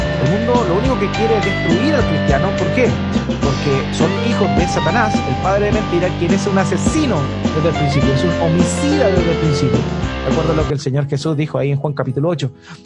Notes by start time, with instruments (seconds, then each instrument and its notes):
Already playing: distorted electric guitar F2 C3 F3, electric slide guitar D5
0.00 picked electric bass D2, transistor combo organ F4 A4 B4
0.13 shaker
0.26 picked electric bass F1, ride, shaker
0.41 shaker
0.54 picked electric bass D2, transistor combo organ F4 A4 C5, snare, ride, shaker
0.84 picked electric bass G1, distorted electric guitar G2 D3, transistor combo organ G4 B4 D5, kick, ride, shaker
0.89 distorted electric guitar G3
1.14 picked electric bass G1, electric slide guitar G5, ride, shaker
1.28 shaker
1.42 electric slide guitar E5, ride, shaker
1.56 shaker
1.69 picked electric bass G2, transistor combo organ G4 B4, electric slide guitar D5, snare, ride, shaker
1.74 transistor combo organ F5
1.86 shaker
1.99 electric slide guitar D5, kick, ride, shaker
2.15 shaker
2.28 picked electric bass F1, transistor combo organ G4 B4 D5, kick, ride, shaker
2.44 shaker
2.57 picked electric bass G1, ride, shaker
2.72 shaker
2.84 picked electric bass F1, transistor combo organ G4 B4 F5, snare, shaker
3.14 picked electric bass C2, snare, shaker
3.29 snare
3.41 picked electric bass G1, distorted electric guitar G2 D3, transistor combo organ G4 B4 D5, kick, snare, crash, shaker
3.47 distorted electric guitar G3
3.71 shaker
4.00 picked electric bass G2, transistor combo organ G4 B4 D5, electric slide guitar G4, snare, open hi-hat, shaker
4.16 electric slide guitar A#4, shaker
4.31 electric slide guitar D5, shaker
4.45 electric slide guitar F5
4.57 picked electric bass F1, transistor combo organ G4 B4 D5, electric slide guitar G5, kick, snare, open hi-hat, shaker
4.74 electric slide guitar A#5, shaker
4.86 picked electric bass G1, shaker
4.90 electric slide guitar G5
5.02 shaker
5.14 picked electric bass F1, transistor combo organ G4 B4 D5, snare, open hi-hat, shaker
5.30 shaker
5.43 picked electric bass C2, shaker
5.70 picked electric bass G1, distorted electric guitar G2 D3, transistor combo organ G4 B4 D5, kick, snare, open hi-hat, shaker
5.76 distorted electric guitar G3
6.02 shaker
6.29 picked electric bass G2, transistor combo organ G4 B4 D5, snare, open hi-hat, shaker
6.45 shaker
6.58 shaker
6.86 picked electric bass F1, transistor combo organ G4 B4 D5, kick, snare, open hi-hat, shaker
7.03 shaker
7.15 picked electric bass G1, shaker
7.29 shaker
7.44 picked electric bass F1, transistor combo organ G4 B4 D5, snare, open hi-hat, shaker
7.59 shaker
7.73 picked electric bass E1, electric slide guitar F5, shaker
7.93 electric slide guitar D5
8.00 picked electric bass F1, distorted electric guitar F2 C3, transistor combo organ F4 A4 C5, kick, snare, open hi-hat, shaker
8.06 distorted electric guitar F3
8.31 shaker
8.50 electric slide guitar C5
8.59 picked electric bass F2, transistor combo organ F4 A4 C5, snare, open hi-hat, shaker
8.74 electric slide guitar C5, shaker
8.88 electric slide guitar G4, shaker
9.16 picked electric bass D2, transistor combo organ F4 A4 C5, kick, snare, open hi-hat, shaker
9.20 electric slide guitar A4
9.31 shaker
9.44 picked electric bass F1, shaker
9.60 shaker
9.73 picked electric bass D2, transistor combo organ F4 A4 C5, snare, open hi-hat, shaker
9.88 shaker
10.02 picked electric bass C2, distorted electric guitar C3 G3, transistor combo organ E4 G4 C5, kick, shaker
10.08 distorted electric guitar C4
10.31 picked electric bass C2, snare, open hi-hat, shaker
10.46 shaker
10.60 kick, shaker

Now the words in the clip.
el mundo lo único que quiere es destruir al cristiano. ¿Por qué? Porque son hijos de Satanás, el padre de mentira, quien es un asesino desde el principio, es un homicida desde el principio, de acuerdo a lo que el Señor Jesús dijo ahí en Juan capítulo 8.